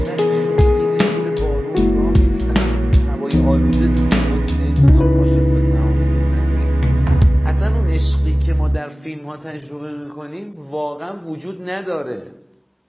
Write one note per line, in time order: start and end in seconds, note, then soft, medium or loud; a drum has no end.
0.00 3.29 C#3 medium
0.00 0.17 E3 medium
0.00 4.85 E3 medium
0.00 1.74 G#3 medium
0.00 0.17 B3 medium
0.00 1.74 B3 medium
0.00 0.18 D#4 medium
0.00 0.22 A#4 loud
0.00 1.78 C#5 loud
0.05 closed hi-hat soft
0.18 0.37 G#4 medium
0.18 closed hi-hat medium
0.58 1.79 G#4 medium
0.58 kick medium
0.58 closed hi-hat medium
0.99 snare loud
0.99 closed hi-hat medium
1.37 1.60 G#1 medium
1.37 closed hi-hat medium
1.75 2.36 F#1 loud
1.75 3.31 F#3 medium
1.75 2.32 G#3 medium
1.75 3.31 A#3 medium
1.75 2.32 A#3 soft
1.75 2.32 E4 medium
1.75 4.44 F#4 medium
1.75 closed hi-hat medium
2.15 kick medium
2.15 closed hi-hat medium
2.40 3.14 A#1 medium
2.40 closed hi-hat soft
2.56 snare loud
2.56 closed hi-hat medium
2.93 kick medium
2.93 closed hi-hat medium
3.31 3.69 C#2 medium
3.31 4.86 C#3 medium
3.31 4.84 E3 medium
3.31 4.86 G#3 medium
3.31 4.86 B3 medium
3.31 4.85 B3 soft
3.31 4.85 D#4 medium
3.31 closed hi-hat medium
3.73 4.08 B1 medium
3.73 closed hi-hat medium
3.97 closed hi-hat soft
4.11 4.47 A#1 medium
4.11 snare loud
4.11 closed hi-hat medium
4.48 4.85 D2 medium
4.48 closed hi-hat medium
4.76 9.26 C#3 medium
4.76 closed hi-hat soft
4.83 9.32 C#4 medium
4.87 8.76 C#2 loud
4.87 8.76 C#3 medium
4.87 8.76 E3 medium
4.87 8.76 G#3 medium
4.87 8.75 B3 medium
4.87 9.38 D#4 medium
4.87 kick loud
4.94 9.43 E4 medium
5.01 9.49 B4 medium
6.83 mid tom medium
7.07 floor tom medium
7.22 kick medium